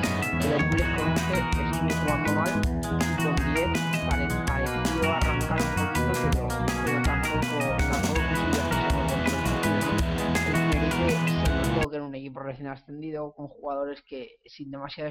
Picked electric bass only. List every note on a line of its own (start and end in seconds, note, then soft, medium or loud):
0.06 0.20 F#2 medium
0.32 0.47 E2 medium
0.61 0.68 D#2 medium
0.78 0.93 E2 medium
1.07 1.29 E2 medium
1.34 1.42 B1 medium
1.52 1.74 D#2 medium
1.81 2.02 E2 medium
2.08 2.15 B1 medium
2.26 2.41 G#2 medium
2.55 2.62 G#2 medium
2.64 2.78 E2 medium
2.91 3.13 E2 medium
3.19 3.38 E3 medium
3.37 3.52 E2 medium
3.65 3.72 E2 medium
3.74 3.96 E3 medium
4.02 4.24 E2 medium
4.30 4.37 B1 medium
4.48 4.62 B1 medium
4.75 4.97 B1 medium
5.02 5.10 F#2 medium
5.22 5.44 A#1 medium
5.49 5.71 B1 medium
5.76 5.84 F#2 medium
5.95 6.10 D#2 medium
6.24 6.31 D#2 medium
6.32 6.47 B1 medium
6.59 6.81 B1 medium
6.86 7.07 B2 medium
7.05 7.20 B1 medium
7.34 7.41 B1 medium
7.42 7.64 B2 medium
7.68 7.91 B1 medium
7.98 8.16 F#2 medium
8.16 8.31 E2 medium
8.44 8.66 E2 medium
8.71 8.79 B1 medium
8.90 9.12 D#2 medium
9.18 9.40 E2 medium
9.45 9.53 B1 medium
9.65 9.79 G#2 medium
9.91 9.98 G#2 medium
9.98 10.14 E2 medium
10.28 10.50 E2 medium
10.55 10.74 E3 medium
10.72 10.88 E2 medium
11.01 11.09 E2 medium
11.10 11.32 E3 medium
11.37 11.59 E2 medium
11.64 11.83 C#2 medium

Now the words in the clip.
el Hércules con 11 estuvo jugando mal y con 10 pare- pareció arrancar un poquito, pero, pero tampoco, tampoco consiguió hacerse con el control del partido, ¿no? El Tenerife se notó que era un equipo recién ascendido, con jugadores que sin demasiada